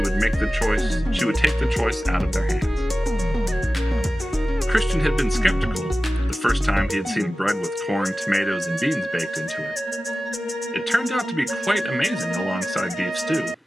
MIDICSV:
0, 0, Header, 1, 7, 480
1, 0, Start_track
1, 0, Key_signature, -6, "minor"
1, 0, Tempo, 571429
1, 280, Time_signature, 4, 2, 24, 8
1, 11377, End_track
2, 0, Start_track
2, 0, Title_t, "Native American-style wooden flute"
2, 0, Program_c, 0, 77
2, 0, Note_on_c, 0, 73, 118
2, 286, Note_on_c, 0, 75, 116
2, 299, Note_off_c, 0, 73, 0
2, 527, Note_on_c, 0, 73, 108
2, 539, Note_off_c, 0, 75, 0
2, 758, Note_off_c, 0, 73, 0
2, 763, Note_on_c, 0, 73, 108
2, 817, Note_off_c, 0, 73, 0
2, 1012, Note_on_c, 0, 70, 104
2, 1932, Note_off_c, 0, 70, 0
2, 2197, Note_on_c, 0, 68, 96
2, 2435, Note_on_c, 0, 70, 112
2, 2448, Note_off_c, 0, 68, 0
2, 2921, Note_on_c, 0, 75, 101
2, 2934, Note_off_c, 0, 70, 0
2, 2960, Note_on_c, 0, 73, 109
2, 2968, Note_off_c, 0, 75, 0
2, 3160, Note_off_c, 0, 73, 0
2, 3167, Note_on_c, 0, 70, 107
2, 3537, Note_on_c, 0, 66, 93
2, 3550, Note_off_c, 0, 70, 0
2, 3651, Note_on_c, 0, 70, 103
2, 3664, Note_off_c, 0, 66, 0
2, 3885, Note_on_c, 0, 66, 101
2, 3898, Note_off_c, 0, 70, 0
2, 5562, Note_off_c, 0, 66, 0
2, 6039, Note_on_c, 0, 68, 74
2, 6093, Note_off_c, 0, 68, 0
2, 6274, Note_on_c, 0, 70, 81
2, 6761, Note_on_c, 0, 73, 100
2, 6774, Note_off_c, 0, 70, 0
2, 7964, Note_on_c, 0, 75, 97
2, 7977, Note_off_c, 0, 73, 0
2, 8200, Note_on_c, 0, 73, 91
2, 8213, Note_off_c, 0, 75, 0
2, 8427, Note_off_c, 0, 73, 0
2, 8432, Note_on_c, 0, 73, 95
2, 8683, Note_on_c, 0, 70, 83
2, 8696, Note_off_c, 0, 73, 0
2, 9416, Note_off_c, 0, 70, 0
2, 9645, Note_on_c, 0, 73, 90
2, 9866, Note_off_c, 0, 73, 0
2, 9877, Note_on_c, 0, 73, 97
2, 10119, Note_on_c, 0, 75, 104
2, 10131, Note_off_c, 0, 73, 0
2, 10601, Note_on_c, 0, 73, 89
2, 10613, Note_off_c, 0, 75, 0
2, 10827, Note_on_c, 0, 78, 93
2, 10839, Note_off_c, 0, 73, 0
2, 10867, Note_on_c, 0, 75, 102
2, 10876, Note_off_c, 0, 78, 0
2, 11377, Note_off_c, 0, 75, 0
2, 11377, End_track
3, 0, Start_track
3, 0, Title_t, "Nylon-string guitar"
3, 0, Program_c, 1, 24
3, 39, Note_on_c, 1, 66, 77
3, 156, Note_off_c, 1, 66, 0
3, 167, Note_on_c, 1, 63, 75
3, 267, Note_off_c, 1, 63, 0
3, 278, Note_on_c, 1, 61, 87
3, 396, Note_off_c, 1, 61, 0
3, 412, Note_on_c, 1, 73, 74
3, 515, Note_off_c, 1, 73, 0
3, 518, Note_on_c, 1, 70, 71
3, 636, Note_off_c, 1, 70, 0
3, 650, Note_on_c, 1, 66, 95
3, 712, Note_off_c, 1, 66, 0
3, 757, Note_on_c, 1, 63, 109
3, 880, Note_off_c, 1, 63, 0
3, 883, Note_on_c, 1, 61, 73
3, 985, Note_off_c, 1, 61, 0
3, 996, Note_on_c, 1, 73, 101
3, 1121, Note_off_c, 1, 73, 0
3, 1126, Note_on_c, 1, 70, 75
3, 1232, Note_off_c, 1, 70, 0
3, 1236, Note_on_c, 1, 73, 78
3, 1355, Note_off_c, 1, 73, 0
3, 1367, Note_on_c, 1, 70, 78
3, 1473, Note_off_c, 1, 70, 0
3, 1477, Note_on_c, 1, 66, 76
3, 1595, Note_off_c, 1, 66, 0
3, 1609, Note_on_c, 1, 63, 79
3, 1708, Note_off_c, 1, 63, 0
3, 1723, Note_on_c, 1, 61, 85
3, 1838, Note_off_c, 1, 61, 0
3, 1848, Note_on_c, 1, 73, 81
3, 1953, Note_off_c, 1, 73, 0
3, 1962, Note_on_c, 1, 70, 80
3, 2077, Note_off_c, 1, 70, 0
3, 2090, Note_on_c, 1, 66, 97
3, 2152, Note_off_c, 1, 66, 0
3, 2201, Note_on_c, 1, 63, 109
3, 2324, Note_off_c, 1, 63, 0
3, 2331, Note_on_c, 1, 61, 75
3, 2429, Note_off_c, 1, 61, 0
3, 2440, Note_on_c, 1, 73, 92
3, 2563, Note_off_c, 1, 73, 0
3, 2572, Note_on_c, 1, 70, 74
3, 2675, Note_off_c, 1, 70, 0
3, 2681, Note_on_c, 1, 73, 88
3, 2797, Note_off_c, 1, 73, 0
3, 2811, Note_on_c, 1, 70, 76
3, 2915, Note_off_c, 1, 70, 0
3, 2921, Note_on_c, 1, 66, 79
3, 3037, Note_off_c, 1, 66, 0
3, 3052, Note_on_c, 1, 63, 80
3, 3150, Note_off_c, 1, 63, 0
3, 3154, Note_on_c, 1, 61, 87
3, 3274, Note_off_c, 1, 61, 0
3, 3288, Note_on_c, 1, 73, 78
3, 3393, Note_off_c, 1, 73, 0
3, 3396, Note_on_c, 1, 70, 78
3, 3515, Note_off_c, 1, 70, 0
3, 3526, Note_on_c, 1, 66, 104
3, 3591, Note_off_c, 1, 66, 0
3, 3637, Note_on_c, 1, 63, 101
3, 3761, Note_off_c, 1, 63, 0
3, 3766, Note_on_c, 1, 61, 80
3, 3867, Note_off_c, 1, 61, 0
3, 3879, Note_on_c, 1, 73, 100
3, 4000, Note_off_c, 1, 73, 0
3, 4003, Note_on_c, 1, 70, 69
3, 4111, Note_off_c, 1, 70, 0
3, 4115, Note_on_c, 1, 73, 92
3, 4234, Note_off_c, 1, 73, 0
3, 4246, Note_on_c, 1, 70, 72
3, 4352, Note_off_c, 1, 70, 0
3, 4354, Note_on_c, 1, 66, 80
3, 4474, Note_off_c, 1, 66, 0
3, 4481, Note_on_c, 1, 63, 75
3, 4584, Note_off_c, 1, 63, 0
3, 4594, Note_on_c, 1, 61, 85
3, 4713, Note_off_c, 1, 61, 0
3, 4722, Note_on_c, 1, 73, 73
3, 4823, Note_off_c, 1, 73, 0
3, 4827, Note_on_c, 1, 70, 74
3, 4950, Note_off_c, 1, 70, 0
3, 4956, Note_on_c, 1, 66, 101
3, 5025, Note_off_c, 1, 66, 0
3, 5071, Note_on_c, 1, 63, 107
3, 5199, Note_off_c, 1, 63, 0
3, 5202, Note_on_c, 1, 61, 74
3, 5304, Note_off_c, 1, 61, 0
3, 5307, Note_on_c, 1, 63, 78
3, 5430, Note_off_c, 1, 63, 0
3, 5438, Note_on_c, 1, 61, 84
3, 5545, Note_off_c, 1, 61, 0
3, 5549, Note_on_c, 1, 63, 104
3, 5678, Note_off_c, 1, 63, 0
3, 5682, Note_on_c, 1, 73, 80
3, 5785, Note_off_c, 1, 73, 0
3, 5793, Note_on_c, 1, 70, 82
3, 5913, Note_off_c, 1, 70, 0
3, 5922, Note_on_c, 1, 78, 75
3, 5988, Note_off_c, 1, 78, 0
3, 11377, End_track
4, 0, Start_track
4, 0, Title_t, "Synth texture"
4, 0, Program_c, 2, 99
4, 6044, Note_on_c, 2, 58, 86
4, 6047, Note_on_c, 2, 70, 87
4, 11377, Note_off_c, 2, 58, 0
4, 11377, Note_off_c, 2, 70, 0
4, 11377, End_track
5, 0, Start_track
5, 0, Title_t, "Analog synth bass"
5, 0, Program_c, 3, 38
5, 0, Note_on_c, 3, 27, 100
5, 962, Note_off_c, 3, 27, 0
5, 1132, Note_on_c, 3, 34, 101
5, 1443, Note_off_c, 3, 34, 0
5, 1723, Note_on_c, 3, 30, 100
5, 1914, Note_off_c, 3, 30, 0
5, 1962, Note_on_c, 3, 32, 92
5, 2154, Note_off_c, 3, 32, 0
5, 2204, Note_on_c, 3, 27, 100
5, 3007, Note_off_c, 3, 27, 0
5, 3050, Note_on_c, 3, 34, 96
5, 3362, Note_off_c, 3, 34, 0
5, 3639, Note_on_c, 3, 27, 96
5, 4802, Note_off_c, 3, 27, 0
5, 4965, Note_on_c, 3, 34, 98
5, 5280, Note_off_c, 3, 34, 0
5, 5450, Note_on_c, 3, 30, 88
5, 5762, Note_off_c, 3, 30, 0
5, 11377, End_track
6, 0, Start_track
6, 0, Title_t, "Frame drum"
6, 1856, Note_on_c, 9, 64, 88
6, 1940, Note_off_c, 9, 64, 0
6, 3400, Note_on_c, 9, 64, 88
6, 3484, Note_off_c, 9, 64, 0
6, 4726, Note_on_c, 9, 64, 86
6, 4810, Note_off_c, 9, 64, 0
6, 5689, Note_on_c, 9, 64, 83
6, 5773, Note_off_c, 9, 64, 0
6, 11377, End_track
7, 0, Start_track
7, 0, Title_t, "Drums"
7, 40, Note_on_c, 9, 42, 92
7, 44, Note_on_c, 9, 82, 82
7, 124, Note_off_c, 9, 42, 0
7, 128, Note_off_c, 9, 82, 0
7, 172, Note_on_c, 9, 82, 44
7, 256, Note_off_c, 9, 82, 0
7, 279, Note_on_c, 9, 36, 115
7, 282, Note_on_c, 9, 82, 31
7, 363, Note_off_c, 9, 36, 0
7, 366, Note_off_c, 9, 82, 0
7, 521, Note_on_c, 9, 42, 93
7, 525, Note_on_c, 9, 82, 82
7, 605, Note_off_c, 9, 42, 0
7, 609, Note_off_c, 9, 82, 0
7, 654, Note_on_c, 9, 45, 85
7, 658, Note_on_c, 9, 82, 44
7, 738, Note_off_c, 9, 45, 0
7, 742, Note_off_c, 9, 82, 0
7, 767, Note_on_c, 9, 82, 34
7, 851, Note_off_c, 9, 82, 0
7, 893, Note_on_c, 9, 45, 80
7, 977, Note_off_c, 9, 45, 0
7, 1002, Note_on_c, 9, 42, 91
7, 1005, Note_on_c, 9, 82, 83
7, 1086, Note_off_c, 9, 42, 0
7, 1089, Note_off_c, 9, 82, 0
7, 1135, Note_on_c, 9, 82, 40
7, 1219, Note_off_c, 9, 82, 0
7, 1243, Note_on_c, 9, 39, 75
7, 1247, Note_on_c, 9, 82, 32
7, 1327, Note_off_c, 9, 39, 0
7, 1331, Note_off_c, 9, 82, 0
7, 1480, Note_on_c, 9, 36, 102
7, 1483, Note_on_c, 9, 42, 89
7, 1486, Note_on_c, 9, 82, 72
7, 1564, Note_off_c, 9, 36, 0
7, 1567, Note_off_c, 9, 42, 0
7, 1570, Note_off_c, 9, 82, 0
7, 1613, Note_on_c, 9, 82, 45
7, 1697, Note_off_c, 9, 82, 0
7, 1724, Note_on_c, 9, 82, 35
7, 1808, Note_off_c, 9, 82, 0
7, 1851, Note_on_c, 9, 36, 101
7, 1935, Note_off_c, 9, 36, 0
7, 1958, Note_on_c, 9, 42, 94
7, 1961, Note_on_c, 9, 82, 79
7, 2042, Note_off_c, 9, 42, 0
7, 2045, Note_off_c, 9, 82, 0
7, 2096, Note_on_c, 9, 82, 41
7, 2180, Note_off_c, 9, 82, 0
7, 2200, Note_on_c, 9, 36, 118
7, 2204, Note_on_c, 9, 82, 31
7, 2284, Note_off_c, 9, 36, 0
7, 2288, Note_off_c, 9, 82, 0
7, 2439, Note_on_c, 9, 42, 94
7, 2443, Note_on_c, 9, 82, 76
7, 2523, Note_off_c, 9, 42, 0
7, 2527, Note_off_c, 9, 82, 0
7, 2570, Note_on_c, 9, 45, 88
7, 2574, Note_on_c, 9, 82, 44
7, 2654, Note_off_c, 9, 45, 0
7, 2658, Note_off_c, 9, 82, 0
7, 2681, Note_on_c, 9, 82, 34
7, 2765, Note_off_c, 9, 82, 0
7, 2808, Note_on_c, 9, 45, 77
7, 2892, Note_off_c, 9, 45, 0
7, 2917, Note_on_c, 9, 42, 93
7, 2921, Note_on_c, 9, 82, 79
7, 3001, Note_off_c, 9, 42, 0
7, 3005, Note_off_c, 9, 82, 0
7, 3049, Note_on_c, 9, 36, 55
7, 3049, Note_on_c, 9, 82, 41
7, 3133, Note_off_c, 9, 36, 0
7, 3133, Note_off_c, 9, 82, 0
7, 3156, Note_on_c, 9, 39, 78
7, 3159, Note_on_c, 9, 82, 31
7, 3240, Note_off_c, 9, 39, 0
7, 3243, Note_off_c, 9, 82, 0
7, 3284, Note_on_c, 9, 45, 63
7, 3368, Note_off_c, 9, 45, 0
7, 3393, Note_on_c, 9, 42, 90
7, 3397, Note_on_c, 9, 82, 73
7, 3398, Note_on_c, 9, 36, 101
7, 3477, Note_off_c, 9, 42, 0
7, 3481, Note_off_c, 9, 82, 0
7, 3482, Note_off_c, 9, 36, 0
7, 3527, Note_on_c, 9, 82, 44
7, 3611, Note_off_c, 9, 82, 0
7, 3640, Note_on_c, 9, 82, 35
7, 3724, Note_off_c, 9, 82, 0
7, 3877, Note_on_c, 9, 42, 96
7, 3881, Note_on_c, 9, 82, 78
7, 3961, Note_off_c, 9, 42, 0
7, 3965, Note_off_c, 9, 82, 0
7, 4010, Note_on_c, 9, 82, 43
7, 4094, Note_off_c, 9, 82, 0
7, 4122, Note_on_c, 9, 82, 30
7, 4206, Note_off_c, 9, 82, 0
7, 4355, Note_on_c, 9, 42, 97
7, 4359, Note_on_c, 9, 82, 76
7, 4439, Note_off_c, 9, 42, 0
7, 4443, Note_off_c, 9, 82, 0
7, 4491, Note_on_c, 9, 45, 81
7, 4494, Note_on_c, 9, 82, 46
7, 4575, Note_off_c, 9, 45, 0
7, 4578, Note_off_c, 9, 82, 0
7, 4604, Note_on_c, 9, 82, 33
7, 4688, Note_off_c, 9, 82, 0
7, 4731, Note_on_c, 9, 45, 81
7, 4815, Note_off_c, 9, 45, 0
7, 4841, Note_on_c, 9, 42, 98
7, 4845, Note_on_c, 9, 82, 76
7, 4925, Note_off_c, 9, 42, 0
7, 4929, Note_off_c, 9, 82, 0
7, 4976, Note_on_c, 9, 82, 44
7, 5060, Note_off_c, 9, 82, 0
7, 5080, Note_on_c, 9, 39, 77
7, 5083, Note_on_c, 9, 82, 35
7, 5164, Note_off_c, 9, 39, 0
7, 5167, Note_off_c, 9, 82, 0
7, 5317, Note_on_c, 9, 42, 91
7, 5320, Note_on_c, 9, 82, 78
7, 5401, Note_off_c, 9, 42, 0
7, 5404, Note_off_c, 9, 82, 0
7, 5453, Note_on_c, 9, 82, 42
7, 5537, Note_off_c, 9, 82, 0
7, 5563, Note_on_c, 9, 82, 35
7, 5647, Note_off_c, 9, 82, 0
7, 5800, Note_on_c, 9, 42, 98
7, 5803, Note_on_c, 9, 82, 80
7, 5884, Note_off_c, 9, 42, 0
7, 5887, Note_off_c, 9, 82, 0
7, 5933, Note_on_c, 9, 45, 61
7, 5936, Note_on_c, 9, 82, 42
7, 6017, Note_off_c, 9, 45, 0
7, 6020, Note_off_c, 9, 82, 0
7, 6048, Note_on_c, 9, 82, 26
7, 6132, Note_off_c, 9, 82, 0
7, 6287, Note_on_c, 9, 82, 65
7, 6371, Note_off_c, 9, 82, 0
7, 6418, Note_on_c, 9, 82, 38
7, 6502, Note_off_c, 9, 82, 0
7, 6529, Note_on_c, 9, 82, 29
7, 6613, Note_off_c, 9, 82, 0
7, 6768, Note_on_c, 9, 82, 66
7, 6852, Note_off_c, 9, 82, 0
7, 6898, Note_on_c, 9, 82, 37
7, 6982, Note_off_c, 9, 82, 0
7, 7007, Note_on_c, 9, 82, 29
7, 7091, Note_off_c, 9, 82, 0
7, 7244, Note_on_c, 9, 82, 66
7, 7328, Note_off_c, 9, 82, 0
7, 7376, Note_on_c, 9, 82, 40
7, 7460, Note_off_c, 9, 82, 0
7, 7489, Note_on_c, 9, 82, 28
7, 7573, Note_off_c, 9, 82, 0
7, 7725, Note_on_c, 9, 82, 71
7, 7809, Note_off_c, 9, 82, 0
7, 7857, Note_on_c, 9, 82, 37
7, 7941, Note_off_c, 9, 82, 0
7, 7966, Note_on_c, 9, 82, 29
7, 8050, Note_off_c, 9, 82, 0
7, 8206, Note_on_c, 9, 82, 72
7, 8290, Note_off_c, 9, 82, 0
7, 8337, Note_on_c, 9, 82, 41
7, 8421, Note_off_c, 9, 82, 0
7, 8445, Note_on_c, 9, 82, 28
7, 8529, Note_off_c, 9, 82, 0
7, 8683, Note_on_c, 9, 82, 70
7, 8767, Note_off_c, 9, 82, 0
7, 8814, Note_on_c, 9, 82, 38
7, 8898, Note_off_c, 9, 82, 0
7, 8923, Note_on_c, 9, 82, 30
7, 9007, Note_off_c, 9, 82, 0
7, 9165, Note_on_c, 9, 82, 69
7, 9249, Note_off_c, 9, 82, 0
7, 9293, Note_on_c, 9, 82, 41
7, 9377, Note_off_c, 9, 82, 0
7, 9403, Note_on_c, 9, 82, 29
7, 9487, Note_off_c, 9, 82, 0
7, 9640, Note_on_c, 9, 82, 76
7, 9724, Note_off_c, 9, 82, 0
7, 9772, Note_on_c, 9, 82, 37
7, 9856, Note_off_c, 9, 82, 0
7, 9883, Note_on_c, 9, 82, 28
7, 9967, Note_off_c, 9, 82, 0
7, 10120, Note_on_c, 9, 82, 74
7, 10204, Note_off_c, 9, 82, 0
7, 10250, Note_on_c, 9, 82, 39
7, 10334, Note_off_c, 9, 82, 0
7, 10362, Note_on_c, 9, 82, 32
7, 10446, Note_off_c, 9, 82, 0
7, 10601, Note_on_c, 9, 82, 73
7, 10685, Note_off_c, 9, 82, 0
7, 10731, Note_on_c, 9, 82, 39
7, 10815, Note_off_c, 9, 82, 0
7, 10838, Note_on_c, 9, 82, 32
7, 10922, Note_off_c, 9, 82, 0
7, 11077, Note_on_c, 9, 82, 71
7, 11161, Note_off_c, 9, 82, 0
7, 11207, Note_on_c, 9, 82, 43
7, 11291, Note_off_c, 9, 82, 0
7, 11317, Note_on_c, 9, 82, 30
7, 11377, Note_off_c, 9, 82, 0
7, 11377, End_track
0, 0, End_of_file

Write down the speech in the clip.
would make the choice she would take the choice out of their hands. Khristian had been skeptical the first time he had seen bread with corn, tomatoes, and beans baked into it. It turned out to be quite amazing alongside beef stew,